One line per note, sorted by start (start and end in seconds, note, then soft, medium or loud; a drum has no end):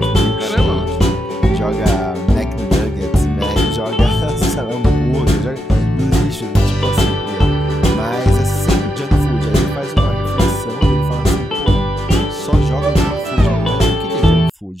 0.00 0.36 A1 medium
0.00 0.13 G3 soft
0.00 0.13 C#4 soft
0.00 0.14 G4 soft
0.00 0.14 A4 soft
0.00 0.15 B4 medium
0.00 snare soft
0.14 0.42 G3 medium
0.14 0.42 C#4 medium
0.14 0.42 G4 medium
0.14 0.41 A4 medium
0.14 kick medium
0.14 snare medium
0.14 hi-hat pedal medium
0.42 0.56 G3 soft
0.42 0.56 C#4 soft
0.42 0.56 G4 soft
0.42 0.56 A4 soft
0.42 snare soft
0.56 1.22 E1 medium
0.56 0.85 A2 medium
0.56 0.85 E3 medium
0.56 0.86 G3 medium
0.56 0.86 C#4 medium
0.56 0.85 G4 medium
0.56 0.84 A4 medium
0.56 kick medium
0.56 snare soft
0.85 0.99 G3 soft
0.85 0.99 C#4 soft
0.85 1.01 G4 soft
0.85 1.00 A4 soft
0.85 snare soft
1.00 1.29 G3 medium
1.00 1.29 C#4 medium
1.00 1.28 G4 medium
1.00 1.28 A4 medium
1.00 1.45 B4 medium
1.00 kick medium
1.00 snare loud
1.00 hi-hat pedal medium
1.29 1.42 G3 soft
1.29 1.42 C#4 soft
1.29 1.43 G4 medium
1.29 1.43 A4 soft
1.29 snare soft
1.42 2.07 A1 medium
1.42 1.71 A2 medium
1.42 1.71 E3 medium
1.42 1.72 G3 medium
1.42 1.72 C#4 medium
1.42 1.71 G4 medium
1.42 1.71 A4 medium
1.42 kick medium
1.42 snare soft
1.71 1.85 G3 soft
1.71 1.86 C#4 soft
1.71 1.86 G4 soft
1.71 1.86 A4 soft
1.71 snare soft
1.86 2.14 G3 soft
1.86 2.14 C#4 medium
1.86 2.14 G4 medium
1.86 2.13 A4 medium
1.86 kick medium
1.86 snare medium
1.86 hi-hat pedal medium
2.14 2.29 G3 soft
2.14 2.29 C#4 soft
2.14 2.29 G4 soft
2.14 2.29 A4 medium
2.14 snare soft
2.28 2.65 B1 medium
2.28 2.58 A2 medium
2.28 2.58 E3 medium
2.28 2.58 G3 medium
2.28 2.58 C#4 medium
2.28 2.57 G4 medium
2.28 2.56 A4 medium
2.28 kick medium
2.28 snare soft
2.56 2.71 G3 soft
2.56 2.71 C#4 soft
2.56 2.71 G4 soft
2.56 2.72 A4 medium
2.56 snare soft
2.71 3.08 C#2 medium
2.71 3.00 G3 medium
2.71 3.00 C#4 medium
2.71 2.99 G4 medium
2.71 2.99 A4 medium
2.71 kick medium
2.71 snare loud
2.71 hi-hat pedal medium
3.00 3.14 G3 soft
3.00 3.15 C#4 medium
3.00 3.15 G4 medium
3.00 3.14 A4 medium
3.00 snare soft
3.14 3.78 D2 medium
3.14 3.43 D3 medium
3.14 3.43 A3 medium
3.14 3.43 D4 medium
3.14 3.42 F#4 medium
3.14 3.42 A4 medium
3.14 kick medium
3.14 snare soft
3.42 3.56 D4 soft
3.42 3.57 F#4 soft
3.42 3.57 A4 soft
3.42 3.56 B4 medium
3.42 snare soft
3.56 3.85 A3 medium
3.56 3.85 D4 soft
3.56 3.84 F#4 medium
3.56 3.83 A4 medium
3.56 kick medium
3.56 snare medium
3.56 hi-hat pedal medium
3.84 3.99 D4 soft
3.84 3.99 F#4 soft
3.84 3.99 A4 medium
3.84 snare soft
3.93 3.96 A4 medium
3.99 4.63 A1 medium
3.99 4.28 D3 medium
3.99 4.28 A3 medium
3.99 4.28 D4 medium
3.99 4.27 F#4 medium
3.99 4.26 A4 medium
3.99 kick medium
3.99 snare soft
4.27 4.42 D4 soft
4.27 4.42 F#4 soft
4.27 4.42 A4 soft
4.27 snare soft
4.41 4.70 A3 soft
4.41 4.70 D4 soft
4.41 4.69 F#4 medium
4.41 4.68 A4 medium
4.41 kick medium
4.41 snare loud
4.41 hi-hat pedal medium
4.69 4.83 D4 soft
4.69 4.84 F#4 soft
4.69 4.84 A4 medium
4.69 snare soft
4.83 5.49 D2 medium
4.83 5.12 D3 medium
4.83 5.13 A3 medium
4.83 5.13 D4 medium
4.83 5.13 F#4 medium
4.83 5.12 A4 medium
4.83 kick medium
4.83 snare soft
5.13 5.27 D4 soft
5.13 5.28 F#4 soft
5.13 5.28 A4 medium
5.13 snare soft
5.27 5.56 A3 medium
5.27 5.56 D4 medium
5.27 5.56 F#4 medium
5.27 5.54 A4 medium
5.27 kick medium
5.27 snare loud
5.27 hi-hat pedal medium
5.55 5.70 D4 soft
5.55 5.70 F#4 soft
5.55 5.70 A4 medium
5.55 snare soft
5.70 6.34 A1 medium
5.70 5.98 D3 medium
5.70 5.99 A3 medium
5.70 5.98 D4 medium
5.70 5.98 F#4 medium
5.70 5.97 A4 medium
5.70 kick medium
5.70 snare soft
5.98 6.12 D4 soft
5.98 6.13 F#4 soft
5.98 6.13 A4 soft
5.98 snare soft
6.12 6.41 A3 medium
6.12 6.41 D4 medium
6.12 6.40 F#4 medium
6.12 6.39 A4 medium
6.12 kick medium
6.12 snare medium
6.12 hi-hat pedal medium
6.40 6.54 D4 soft
6.40 6.56 F#4 medium
6.40 6.55 A4 soft
6.40 snare soft
6.55 7.20 G1 medium
6.55 6.84 G3 medium
6.55 6.84 D4 medium
6.55 9.93 D4 medium
6.55 6.84 G4 medium
6.55 9.94 G4 medium
6.55 9.93 B4 medium
6.55 6.83 B4 medium
6.55 kick medium
6.55 snare soft
6.55 crash medium
6.83 6.97 D4 soft
6.83 6.98 G4 soft
6.83 6.99 B4 soft
6.83 snare soft
6.98 7.26 G3 medium
6.98 7.27 D4 medium
6.98 7.26 G4 soft
6.98 7.38 A4 medium
6.98 7.25 B4 medium
6.98 kick medium
6.98 snare loud
6.98 hi-hat pedal medium
7.26 7.39 D4 soft
7.26 7.40 G4 soft
7.26 7.40 B4 medium
7.26 snare soft
7.40 8.05 D2 medium
7.40 7.69 G3 medium
7.40 7.69 D4 medium
7.40 7.68 G4 medium
7.40 7.85 A4 medium
7.40 7.67 B4 medium
7.40 kick medium
7.40 snare soft
7.69 7.82 D4 soft
7.69 7.83 G4 soft
7.69 7.84 B4 soft
7.69 snare soft
7.83 8.12 G3 medium
7.83 8.11 D4 medium
7.83 8.11 G4 medium
7.83 8.10 B4 medium
7.83 kick medium
7.83 snare loud
7.83 hi-hat pedal medium
8.11 8.25 D4 soft
8.11 8.25 G4 soft
8.11 8.26 B4 soft
8.11 snare soft
8.19 snare soft
8.25 8.90 G1 medium
8.25 8.54 G3 medium
8.25 8.54 D4 medium
8.25 8.55 G4 medium
8.25 8.53 B4 medium
8.25 kick loud
8.25 snare soft
8.54 8.67 D4 soft
8.54 8.68 G4 soft
8.54 8.68 B4 soft
8.54 snare soft
8.68 8.97 G3 medium
8.68 8.97 D4 medium
8.68 8.96 G4 medium
8.68 8.95 B4 medium
8.68 kick medium
8.68 snare loud
8.68 hi-hat pedal medium
8.96 9.11 D4 soft
8.96 9.12 G4 soft
8.96 9.11 B4 medium
8.96 snare soft
9.11 9.75 D2 medium
9.11 9.40 G3 medium
9.11 9.40 D4 medium
9.11 9.40 G4 medium
9.11 9.38 B4 medium
9.11 kick medium
9.11 snare soft
9.39 9.53 D4 soft
9.39 9.54 G4 soft
9.39 9.54 B4 medium
9.39 snare soft
9.53 9.82 G3 medium
9.53 9.83 D4 medium
9.53 9.82 G4 medium
9.53 9.81 B4 medium
9.53 kick medium
9.53 snare loud
9.53 hi-hat pedal medium
9.82 9.96 D4 soft
9.82 9.96 G4 medium
9.82 9.97 B4 medium
9.82 snare soft
9.96 10.61 G1 medium
9.96 10.25 G3 medium
9.96 13.34 D4 medium
9.96 10.25 D4 medium
9.96 13.34 G4 medium
9.96 10.25 G4 medium
9.96 13.34 B4 medium
9.96 10.24 B4 medium
9.96 10.37 D5 medium
9.96 kick loud
9.96 snare soft
10.25 10.39 D4 soft
10.25 10.40 G4 soft
10.25 10.40 B4 medium
10.25 snare soft
10.39 10.68 G3 medium
10.39 10.68 D4 medium
10.39 10.67 G4 medium
10.39 10.66 B4 medium
10.39 kick medium
10.39 snare loud
10.39 hi-hat pedal medium
10.67 10.81 D4 soft
10.67 10.81 G4 soft
10.67 10.82 B4 soft
10.67 snare soft
10.81 11.46 D2 medium
10.81 11.10 G3 medium
10.81 11.10 D4 medium
10.81 11.10 G4 medium
10.81 11.09 B4 medium
10.81 kick medium
10.81 snare soft
11.10 11.23 D4 soft
11.10 11.24 G4 medium
11.10 11.24 B4 soft
11.10 snare soft
11.24 11.53 G3 medium
11.24 11.53 D4 medium
11.24 11.52 G4 medium
11.24 11.51 B4 medium
11.24 kick medium
11.24 snare loud
11.24 hi-hat pedal medium
11.51 11.65 D4 soft
11.51 11.66 G4 soft
11.51 11.66 A4 medium
11.51 11.67 B4 medium
11.51 snare soft
11.66 12.32 G1 medium
11.66 11.95 G3 medium
11.66 11.95 D4 medium
11.66 11.96 G4 medium
11.66 11.95 B4 medium
11.66 kick loud
11.66 snare soft
11.96 12.09 D4 soft
11.96 12.10 G4 soft
11.96 12.10 B4 soft
11.96 snare soft
12.09 12.38 G3 medium
12.09 12.38 D4 medium
12.09 12.38 G4 medium
12.09 12.91 A4 medium
12.09 12.37 B4 medium
12.09 kick medium
12.09 snare loud
12.09 hi-hat pedal medium
12.38 12.52 D4 soft
12.38 12.53 G4 soft
12.38 12.53 B4 soft
12.38 snare soft
12.53 13.17 D2 medium
12.53 12.81 G3 medium
12.53 12.82 D4 medium
12.53 12.80 G4 medium
12.53 12.79 B4 medium
12.53 kick loud
12.53 snare soft
12.80 12.95 D4 soft
12.80 12.96 G4 soft
12.80 12.95 B4 soft
12.80 12.95 D5 medium
12.80 snare soft
12.95 13.24 G3 medium
12.95 13.24 D4 medium
12.95 13.24 G4 medium
12.95 13.12 A4 medium
12.95 13.22 B4 medium
12.95 kick medium
12.95 snare loud
12.95 hi-hat pedal medium
13.10 13.24 D5 medium
13.23 13.39 D4 medium
13.23 13.38 G4 soft
13.23 13.38 B4 medium
13.23 13.52 E5 medium
13.23 snare soft
13.38 14.02 A1 medium
13.38 13.66 A2 medium
13.38 13.67 E3 medium
13.38 13.67 G3 medium
13.38 14.50 C#4 medium
13.38 13.66 C#4 medium
13.38 14.50 G4 medium
13.38 13.66 G4 medium
13.38 14.50 A4 medium
13.38 13.65 A4 medium
13.38 kick medium
13.38 snare soft
13.66 13.79 G3 soft
13.66 13.80 C#4 soft
13.66 13.81 G4 soft
13.66 13.81 A4 soft
13.66 13.81 B4 medium
13.66 snare soft
13.80 14.09 G3 medium
13.80 14.08 C#4 medium
13.80 14.07 G4 medium
13.80 14.07 A4 medium
13.80 kick medium
13.80 snare loud
13.80 hi-hat pedal medium
14.08 14.22 G3 soft
14.08 14.22 C#4 soft
14.08 14.23 G4 soft
14.08 14.23 A4 medium
14.08 snare soft
14.16 snare soft
14.22 14.50 E2 medium
14.22 14.50 A2 medium
14.22 14.50 E3 medium
14.22 14.50 G3 medium
14.22 14.50 C#4 medium
14.22 14.50 G4 medium
14.22 14.49 A4 medium
14.22 kick medium
14.22 snare soft